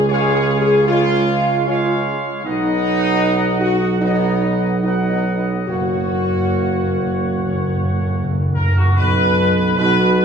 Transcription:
Already playing: C#2
0.09 C#3 G#3 G#4 C#5 F5
0.36 G#4
0.61 G#4
0.88 C#3 G#3 F4 C#5 F5
1.66 C#3 G#3 F4 C#5 F5
2.44 B1 F#3 B3 D#4 D#5 F#5
3.61 F#4
4.01 F#3 B3 D#4 D#5 F#5
4.82 F#3 B3 D#4 D#5 F#5
5.10 D#4
5.39 B3
5.67 F#1 F#2 F#3 A#3 F#4 C#5 F#5
5.75 F#2
5.83 F#2
5.91 F#2
5.99 F#2
6.06 F#2
6.14 F#2
6.21 F#2
6.29 F#2
6.36 F#2
6.45 F#2
6.61 F#2
6.68 F#2
6.75 F#2
6.83 F#2
6.91 F#2
6.99 F#2
7.06 F#2
7.14 F#2
7.23 F#2
7.30 F#2
7.37 F#2
7.46 F#2
7.54 F#2
7.62 F#2
7.69 F#2
7.77 F#2
7.85 F#2
7.92 F#2
8.00 F#2
8.07 F#2
8.15 F#2
8.24 F#2
8.31 F#2
8.40 F#2
8.48 F#2
8.54 F#2 A#4
8.64 F#2
8.72 F#2
8.77 F#2 F#4
8.88 F#2
8.97 B1 B2 B3 B4
9.77 B1 B2 B3 B4

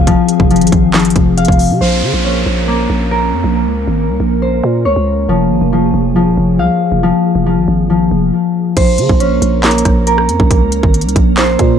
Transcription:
Already playing: F1 F3 C4 G#4 F5
0.07 F3, kick, closed hi-hat
0.29 closed hi-hat
0.40 F1, kick
0.51 F3, closed hi-hat
0.56 closed hi-hat
0.61 G#1, closed hi-hat
0.67 closed hi-hat
0.72 G#1, kick, closed hi-hat
0.94 F3, snare, clap, closed hi-hat
0.99 closed hi-hat
1.05 closed hi-hat
1.10 closed hi-hat
1.16 F1, kick, closed hi-hat
1.38 F5, closed hi-hat
1.45 F1, kick, closed hi-hat
1.52 closed hi-hat
1.59 open hi-hat
1.70 C3
1.81 A#1 A#3 C#4 A#4 C5, downlifter
2.03 C#3
2.14 A#1
2.24 C#4
2.46 A#1
2.68 A#3
2.90 A#1
3.11 A#4
3.33 F2
3.44 A#1
3.66 C#2
3.88 G#1
4.09 C2
4.20 A#1
4.42 C5
4.64 A#2
4.85 C#2 C#5
4.96 C#2
5.29 F1 F3 G#4
5.50 G#1
5.61 F1
5.73 F3
5.94 F1
6.16 F3
6.27 D#1
6.38 F1
6.59 C2 F5
6.92 F1
7.03 F3
7.35 F1
7.46 F3
7.57 G#1
7.68 G#1
7.90 F3
8.11 F1
8.77 A#1 A#3 C#4 A#4 C5, kick, closed hi-hat, crash
8.98 C#3, closed hi-hat
9.09 A#1, kick
9.20 C#4, closed hi-hat
9.42 A#1, closed hi-hat
9.63 A#3, snare, clap, closed hi-hat
9.71 closed hi-hat
9.78 closed hi-hat
9.85 A#1, kick, cross-stick, closed hi-hat
10.07 A#4, closed hi-hat
10.18 cross-stick
10.29 F2, closed hi-hat
10.40 A#1, kick
10.51 kick, closed hi-hat
10.62 C#2
10.72 closed hi-hat
10.83 G#1, kick
10.94 closed hi-hat
11.01 C2, closed hi-hat
11.09 closed hi-hat
11.16 A#1, kick, closed hi-hat
11.37 C5, snare, clap, closed hi-hat
11.59 A#2, kick, closed hi-hat

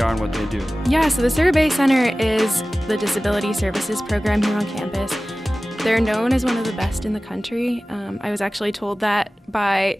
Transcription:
Already playing: F1 F3 C4 D#4 F4 F5 D#6
0.00 F3, kick, closed hi-hat
0.09 snare
0.17 closed hi-hat
0.34 C4, snare, closed hi-hat
0.42 E1
0.51 F3, kick, closed hi-hat
0.60 snare
0.68 G#1, closed hi-hat
0.85 C4, kick, closed hi-hat
1.02 F3, snare, closed hi-hat
1.20 F1, closed hi-hat
1.37 C4 F4, kick, closed hi-hat
1.53 F3 C6, kick, closed hi-hat
1.62 snare
1.71 F3, snare, closed hi-hat
1.88 C4, snare, closed hi-hat
1.92 snare, closed hi-hat
1.96 snare, closed hi-hat
2.00 snare, closed hi-hat
2.05 F3, closed hi-hat
2.22 F3, kick, closed hi-hat
2.39 C4, snare, closed hi-hat, open hi-hat
2.47 snare
2.56 F3, closed hi-hat
2.64 snare
2.73 F3, kick, closed hi-hat
2.81 snare
2.90 C4, closed hi-hat
2.98 snare
3.07 F3, snare, closed hi-hat
3.24 F3, kick, closed hi-hat
3.33 snare
3.41 C4, closed hi-hat
3.58 F3, kick, closed hi-hat
3.75 F3, snare, closed hi-hat
3.92 C4, closed hi-hat
4.09 F3 G#4, kick, closed hi-hat
4.26 F3 F6, kick, closed hi-hat
4.35 snare
4.43 C4, snare, closed hi-hat
4.60 F3, snare, closed hi-hat
4.69 snare
4.77 F3, closed hi-hat
4.94 C4, kick, closed hi-hat
5.12 F3, snare, closed hi-hat, open hi-hat
5.20 snare
5.29 F3, closed hi-hat
5.37 snare
5.46 C4, kick, closed hi-hat
5.54 snare
5.63 F3, closed hi-hat
5.71 snare
5.80 F3, snare, closed hi-hat
5.97 C4, kick, closed hi-hat
6.05 snare
6.14 F3, closed hi-hat
6.31 F3, kick, closed hi-hat
6.48 C4, snare, closed hi-hat
6.56 snare
6.65 F3, snare, closed hi-hat
6.82 F1 F3 C4 F4, kick, clap, floor tom

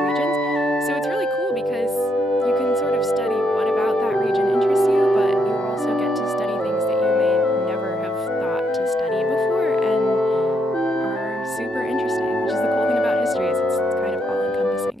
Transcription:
Already playing: D3 D4 F#4 F#5 A5
0.09 B5
0.56 A5
1.03 C5 G5
1.49 G2 D3 B4 G5
1.73 G3
1.96 B3
2.18 D4
2.41 B3 E5
2.62 G3
2.83 D3
3.05 G3
3.25 B3 A4 D5
3.46 D4
3.67 B3
3.89 G3
4.09 B2 D3 G4 G5
4.32 G3
4.53 B3 E5
4.74 D4
4.95 B3 D5
5.16 G3
5.38 D3 E5
5.58 G3
5.78 B3 D4 D5
5.98 D4
6.19 B3 D5
6.39 G3
6.60 A2 E3 C5 E5
6.81 A3
7.02 C4 F#5
7.23 E4
7.43 C4 E5
7.65 A3
7.86 E3
8.06 A3
8.26 C4 B4 F#5
8.48 E4
8.68 C4 G5
8.87 A3
9.08 C3 E3 A4 A5
9.29 A3
9.50 C4 E5
9.72 E4
9.93 C4
10.13 A3
10.34 E3
10.54 A3
10.74 C4 E4 G5
10.96 E4
11.16 C4 A5
11.37 A3
11.57 A2 C4 F#4 A5
12.48 D5 F#5 G5
12.92 F#5
13.34 F#2 B3 C5 E5
13.78 A3 F#5
14.20 G2 B3 B4 D5 G5
14.63 G3 D5

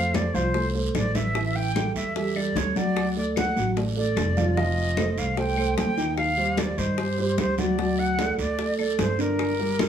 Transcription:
Already playing: F2 A3 A4 C5 F5
0.14 D5, high bongo, high conga, short guiro, claves
0.34 C2 F3 F4 C5 F5, high conga, short guiro
0.54 A3 A4 C5, high bongo, high conga, long guiro
0.74 A3 A4 C5, high bongo, high conga
0.94 A1 D5, high bongo, low bongo, high conga, short guiro, claves
1.15 E3 E4 E5, high bongo, high conga, short guiro
1.35 E3 E4 E5, high bongo, high conga, long guiro
1.56 G5, high conga
1.75 G3 G4 A4, high bongo, high conga, short guiro, claves
1.95 E2 E5, high conga, short guiro
2.16 G3 G4 A4 E5, high bongo, high conga, long guiro
2.36 G3 G4 A4 D5, high conga, claves
2.56 D2 C#5, high bongo, low bongo, high conga, short guiro
2.76 F#3 F#4 D5 F#5, high conga, short guiro
2.96 high bongo, high conga, long guiro, claves
3.16 A3 A4 D5, high bongo, high conga
3.36 F#5, high bongo, high conga, short guiro, claves
3.56 A1 F#3 F#4 F#5, high conga, short guiro
3.77 A3 A4 D5, high bongo, high conga, long guiro
3.97 A3 A4 D5, high bongo, high conga
4.16 F1, high bongo, low bongo, high conga, short guiro, claves
4.37 F3 F4 F5, high bongo, high conga, short guiro
4.57 F3 F4 D#5 F5, high bongo, high conga, long guiro
4.78 high conga
4.97 A3 A4 C5, high bongo, high conga, short guiro, claves
5.17 C2 F5, high conga, short guiro
5.37 A3 A4 C5 G5, high bongo, high conga, long guiro
5.57 A3 A4 C5, high conga, claves
5.77 D#2 G5, high bongo, low bongo, high conga, short guiro
5.97 D#3 D#4 D#5, short guiro
6.18 F5, high bongo, high conga, long guiro, claves
6.37 G3 G4 C5, high bongo, high conga
6.57 D5, high bongo, high conga, short guiro, claves
6.78 G2 D#3 D#4 C5 D#5, high conga, short guiro
6.98 G3 G4 C5, high bongo, high conga, long guiro
7.18 G3 G4 C5, high bongo, high conga
7.38 D2 C5, high bongo, low bongo, high conga, short guiro, claves
7.58 F#3 F#4 D5 F#5, high bongo, high conga, short guiro
7.78 F#3 F#4 F#5, high bongo, high conga, long guiro
7.99 F#5, high conga
8.18 A3 A4 D5, high bongo, high conga, short guiro, claves
8.38 D2 D5, high conga, short guiro
8.59 A3 A4 D5, high bongo, high conga, long guiro
8.79 A3 A4 D5, high conga, claves
8.99 G1 C5, high bongo, low bongo, high conga, short guiro
9.19 D3 D4 A#4 D5, short guiro
9.39 high bongo, high conga, long guiro, claves
9.59 G3 G4 A#4, high bongo, high conga
9.79 high bongo, high conga, short guiro, claves

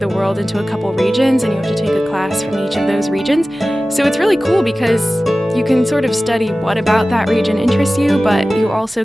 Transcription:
Already playing: A2 E3 A4 C#5
0.10 A3 E4
0.54 A3
0.98 A3 E4 B4
1.42 E3 A4 C#5
1.63 C#5 E5
1.86 D3 A4 D5
2.31 A3 C#5 E5
2.53 B4 D5
2.74 A3 D4 D5 F#5
3.18 D4
3.60 A3 D4 C#5 E5
4.04 A3 B4 D5
4.45 A2 A4 C#5
4.86 E3 G4 B4
5.26 A3 E4 A4 C#5
5.69 A3
6.07 A3 E4
6.47 E3
6.86 F#2 A4 E5
7.26 A3 D4 B4 D5
7.68 G2 A4 C#5
8.08 G3 D4 G4 B4
8.31 E4 G4
8.50 A2 E4 A4

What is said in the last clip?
the world into a couple regions and you have to take a class from each of those regions. So it's really cool because you can sort of study what about that region interests you, but you also